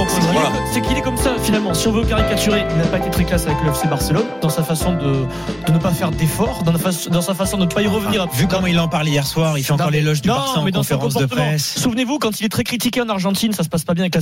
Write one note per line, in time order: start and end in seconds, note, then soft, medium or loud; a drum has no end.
0.00 0.35 A1 medium
0.00 0.05 A3 medium
0.00 0.06 C4 medium
0.00 0.07 E4 medium
0.00 0.08 G4 medium
0.00 1.82 C5 medium
0.00 1.82 A5 loud
0.00 1.82 C6 loud
0.05 1.14 A3 medium
0.05 1.14 C4 medium
0.05 1.15 E4 medium
0.05 1.15 G4 medium
0.05 muted clean electric guitar stroke soft
0.05 closed hi-hat soft
0.21 muted clean electric guitar stroke soft
0.21 snare loud
0.21 closed hi-hat medium
0.39 0.53 G4 medium
0.39 0.53 C5 medium
0.39 0.52 G5 medium
0.39 closed hi-hat soft
0.53 0.67 C2 medium
0.53 muted clean electric guitar stroke soft
0.53 closed hi-hat medium
0.71 0.83 A2 medium
0.71 muted clean electric guitar stroke soft
0.71 closed hi-hat soft
0.86 1.00 A1 medium
0.86 1.02 G4 medium
0.86 1.02 C5 medium
0.86 1.03 E5 medium
0.86 kick medium
0.86 closed hi-hat medium
1.04 1.16 B1 medium
1.18 2.13 A3 medium
1.18 2.13 C4 medium
1.18 2.14 E4 medium
1.18 1.31 G4 soft
1.18 2.14 G4 medium
1.18 1.32 C5 medium
1.18 1.33 E5 medium
1.18 kick medium
1.18 closed hi-hat medium
1.37 1.49 C2 medium
1.37 muted clean electric guitar stroke soft
1.37 closed hi-hat medium
1.52 muted clean electric guitar stroke soft
1.52 snare medium
1.52 closed hi-hat medium
1.70 1.82 A1 medium
1.70 1.84 G4 medium
1.70 1.84 C5 medium
1.70 1.83 E5 medium
1.85 1.99 B1 medium
1.85 muted clean electric guitar stroke soft
1.85 closed hi-hat medium
2.03 2.15 A#1 medium
2.03 muted clean electric guitar stroke soft
2.03 kick medium
2.03 snare soft
2.03 closed hi-hat medium
2.18 3.46 A1 loud
2.18 3.80 G3 soft
2.18 4.78 A3 soft
2.18 3.82 C4 medium
2.18 4.77 E4 medium
2.18 2.49 G4 medium
2.18 2.50 G4 medium
2.18 4.77 C5 medium
2.18 2.49 C5 medium
2.18 2.51 E5 medium
2.18 2.50 E5 medium
2.18 4.77 G5 medium
2.18 kick loud
2.18 crash medium
2.37 closed hi-hat soft
2.50 3.47 G4 medium
2.50 3.53 E5 loud
2.50 closed hi-hat medium
2.69 muted clean electric guitar stroke soft
2.69 snare soft
2.69 closed hi-hat soft
2.83 muted clean electric guitar stroke soft
2.83 snare loud
2.83 closed hi-hat medium
3.01 3.15 G4 medium
3.01 3.15 C5 medium
3.01 3.15 G5 medium
3.01 closed hi-hat soft
3.17 kick loud
3.17 open hi-hat medium
3.34 muted clean electric guitar stroke soft
3.34 kick medium
3.34 closed hi-hat soft
3.49 3.75 C2 medium
3.49 3.81 C5 medium
3.49 3.83 A5 loud
3.49 muted clean electric guitar stroke soft
3.49 kick medium
3.49 closed hi-hat medium
3.67 3.82 G4 medium
3.67 3.82 C5 medium
3.67 3.81 E5 medium
3.67 closed hi-hat soft
3.81 4.12 G3 soft
3.81 4.13 C4 medium
3.81 4.78 B4 medium
3.81 4.84 G5 loud
3.81 closed hi-hat medium
4.00 4.12 G2 medium
4.00 muted clean electric guitar stroke soft
4.00 kick medium
4.00 closed hi-hat medium
4.15 muted clean electric guitar stroke soft
4.15 snare loud
4.15 closed hi-hat medium
4.32 muted clean electric guitar stroke soft
4.48 4.64 G4 medium
4.48 4.64 C5 medium
4.48 4.64 E5 medium
4.48 open hi-hat medium
4.65 muted clean electric guitar stroke soft
4.65 closed hi-hat medium
4.80 5.61 A1 medium
4.80 5.76 F3 soft
4.80 5.76 C4 medium
4.80 5.11 F4 medium
4.80 6.75 F4 medium
4.80 7.41 F4 medium
4.80 5.12 C5 medium
4.80 6.74 D5 medium
4.80 5.76 E5 medium
4.80 7.41 E5 medium
4.80 5.12 E5 medium
4.80 7.41 A5 medium
4.80 kick loud
4.80 closed hi-hat medium
5.13 closed hi-hat medium
5.31 muted clean electric guitar stroke soft
5.31 snare soft
5.31 closed hi-hat soft
5.47 muted clean electric guitar stroke soft
5.47 snare loud
5.47 closed hi-hat medium
5.64 5.79 F4 medium
5.64 5.79 C5 medium
5.64 5.78 F5 medium
5.79 5.94 C2 medium
5.79 6.09 F3 medium
5.79 6.09 C4 soft
5.79 6.10 E4 medium
5.79 muted clean electric guitar stroke soft
5.79 closed hi-hat medium
5.98 6.15 A2 medium
5.98 muted clean electric guitar stroke soft
5.98 closed hi-hat soft
6.12 6.38 A1 medium
6.12 kick medium
6.12 closed hi-hat medium
6.31 muted clean electric guitar stroke soft
6.31 closed hi-hat soft
6.45 6.61 F4 medium
6.45 6.62 C5 medium
6.45 6.62 E5 medium
6.45 kick medium
6.45 closed hi-hat medium
6.63 6.76 B1 medium
6.63 muted clean electric guitar stroke soft
6.63 closed hi-hat medium
6.78 muted clean electric guitar stroke soft
6.78 snare loud
6.78 closed hi-hat medium
6.96 muted clean electric guitar stroke soft
6.96 closed hi-hat soft
7.11 7.27 F4 medium
7.11 7.27 C5 medium
7.11 7.28 E5 medium
7.11 closed hi-hat medium
7.29 muted clean electric guitar stroke soft
7.29 snare soft
7.29 closed hi-hat medium
7.44 8.24 A1 loud
7.44 7.75 G4 medium
7.44 9.38 G4 medium
7.44 7.76 G4 medium
7.44 7.76 A#4 medium
7.44 7.76 E5 medium
7.44 9.38 E5 medium
7.44 7.76 E5 medium
7.44 9.38 C6 loud
7.44 kick loud
7.44 closed hi-hat medium
7.63 closed hi-hat soft
7.77 8.40 G4 medium
7.77 8.45 E5 loud
7.77 closed hi-hat medium
7.95 muted clean electric guitar stroke soft
7.95 closed hi-hat soft
8.10 muted clean electric guitar stroke soft
8.10 snare loud
8.10 closed hi-hat medium
8.27 8.42 G4 medium
8.27 8.41 A#4 medium
8.27 8.41 G5 medium
8.43 8.57 A#1 medium
8.43 9.38 E3 medium
8.43 9.38 A#3 medium
8.43 9.38 D4 medium
8.43 8.68 A#4 medium
8.43 8.71 G5 medium
8.43 muted clean electric guitar stroke soft
8.43 kick medium
8.43 closed hi-hat medium
8.61 8.72 A2 loud
8.61 muted clean electric guitar stroke soft
8.61 kick medium
8.61 closed hi-hat soft
8.68 8.75 B5 medium
8.75 9.01 A1 medium
8.75 8.91 G4 medium
8.75 8.92 A#4 medium
8.75 9.07 E5 medium
8.75 8.92 E5 medium
8.75 9.10 C6 loud
8.75 kick medium
8.75 closed hi-hat medium
8.93 muted clean electric guitar stroke soft
8.93 closed hi-hat soft
9.09 9.21 G4 soft
9.09 9.22 A#4 medium
9.09 9.34 D5 medium
9.09 9.22 E5 medium
9.09 9.34 A#5 medium
9.09 closed hi-hat medium
9.26 9.38 A#1 medium
9.26 muted clean electric guitar stroke soft
9.26 kick medium
9.26 closed hi-hat medium
9.34 9.41 A5 medium
9.41 9.92 C2 medium
9.41 10.04 E3 soft
9.41 10.04 A#3 soft
9.41 10.05 D4 medium
9.41 10.06 E4 medium
9.41 10.06 C5 medium
9.41 9.50 E5 medium
9.41 10.06 G5 medium
9.41 9.50 A#5 medium
9.41 muted clean electric guitar stroke soft
9.41 snare medium
9.41 closed hi-hat medium
9.59 muted clean electric guitar stroke soft
9.74 9.90 G4 medium
9.74 9.91 A#4 medium
9.74 12.01 C5 medium
9.74 9.90 E5 medium
9.74 12.01 A5 medium
9.74 closed hi-hat medium
9.92 snare soft
9.92 closed hi-hat medium
10.06 10.88 A1 medium
10.06 12.67 G3 medium
10.06 12.67 A3 soft
10.06 10.38 F4 medium
10.06 12.67 F4 medium
10.06 10.38 A4 medium
10.06 12.67 E5 medium
10.06 10.39 E5 medium
10.06 12.67 A5 medium
10.06 kick loud
10.06 closed hi-hat medium
10.40 closed hi-hat medium
10.57 muted clean electric guitar stroke soft
10.57 snare soft
10.57 closed hi-hat soft
10.73 muted clean electric guitar stroke soft
10.73 snare loud
10.73 closed hi-hat medium
10.91 11.05 F4 soft
10.91 11.05 A4 medium
10.91 11.04 F5 medium
10.91 closed hi-hat soft
11.06 11.20 C2 medium
11.06 muted clean electric guitar stroke soft
11.06 closed hi-hat medium
11.24 11.36 A2 medium
11.24 muted clean electric guitar stroke soft
11.24 closed hi-hat soft
11.39 11.65 A1 medium
11.39 11.55 F4 medium
11.39 11.55 A4 medium
11.39 11.56 E5 medium
11.39 kick medium
11.39 closed hi-hat medium
11.72 11.84 F4 medium
11.72 11.85 A4 medium
11.72 11.85 E5 medium
11.72 kick medium
11.72 closed hi-hat medium
11.90 12.02 B1 medium
11.90 muted clean electric guitar stroke soft
11.90 closed hi-hat medium
12.06 muted clean electric guitar stroke soft
12.06 snare medium
12.06 closed hi-hat medium
12.23 muted clean electric guitar stroke soft
12.38 12.54 F4 medium
12.38 12.54 A4 medium
12.38 12.55 E5 medium
12.38 closed hi-hat medium
12.56 kick medium
12.56 closed hi-hat soft